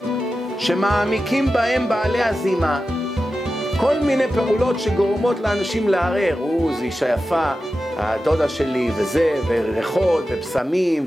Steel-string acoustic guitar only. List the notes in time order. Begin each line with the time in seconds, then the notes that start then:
0.03 D2 A2 D3 A3 B3 F#4
0.20 D3 A3 B3 F#4
0.33 D3 A3 B3 F#4
0.48 D3 A3 B3 F#4
0.61 D2 A2 D3 A3 B3 F#4
0.77 D3 A3 B3 F#4
0.89 D2 A2 D3 A3 D4 F#4
1.05 D3 A3 D4 F#4
1.18 D2 A2 D3 A3 D4 F#4
1.33 D3 A3 D4 F#4
1.46 D3 A3 D4 F#4
1.62 D3 A3 D4 F#4
1.75 D2 A2 D3 A3 D4 F#4
1.91 D3 A3 D4 F#4
2.03 E3 G3 B3 G4
2.18 G3 B3 G4
2.30 E3 G3 B3 G4
2.46 G3 B3 G4
2.59 E3 G3 B3 G4
2.75 G3 B3 G4
2.87 E3 G3 B3 G4
3.03 G3 B3 G4
3.16 D2 A2 D3 A3 C4 F#4
3.32 D3 A3 C4 F#4
3.45 D2 A2 D3 A3 C4 F#4
3.61 D3 A3 C4 F#4
3.73 D3 A3 C4 F#4
3.89 D3 A3 C4 F#4
4.01 D2 A2 D3 A3 C4 F#4
4.17 D3 A3 C4 F#4
4.30 G2 D3 E3 G3 B3 D4
4.46 E3 G3 B3 D4
4.59 G2 D3 E3 G3 B3 D4
4.74 E3 G3 B3 D4
4.87 E3 G3 B3 D4
5.03 E3 G3 B3 D4
5.16 G2 D3 E3 G3 B3 D4
5.32 E3 G3 B3 D4
5.44 G3 B3 D4 G4
5.60 B3 D4 G4
5.73 G3 B3 D4 G4
5.88 B3 D4 G4
6.00 G3 B3 D4 G4
6.16 B3 D4 G4
6.29 G3 B3 D4 G4
6.46 B3 D4 G4
6.58 D2 A2 D3 A3 D4 F#4
6.75 D3 A3 D4 F#4
6.87 D3 A3 D4 F#4
7.04 D3 A3 D4 F#4
7.16 D2 A2 D3 A3 D4 F#4
7.32 D3 A3 D4 F#4
7.44 D3 A3 D4 F#4
7.60 D3 A3 D4 F#4
7.72 A2 A3 C4 E4 A4
7.89 C4 E4 A4
8.01 A3 C4 E4 A4
8.18 C4 E4 A4
8.31 A2 A3 C4 E4 A4
8.46 C4 E4 A4
8.59 A3 C4 E4 A4
8.75 C4 E4 A4
8.87 D2 A2 D3 A3 D4 F#4
9.02 D3 A3 D4 F#4
9.14 D3 A3 D4 F#4
9.31 D3 A3 D4 F#4
9.44 D2 A2 D3 A3 D4 F#4
9.60 D3 A3 D4 F#4
9.72 D3 A3 D4 F#4
9.88 D3 A3 D4 F#4
10.00 D2 A2 D3 G3 A3 G4
10.17 D3 G3 A3 G4
10.29 D3 G3 A3 G4
10.45 D3 G3 A3 G4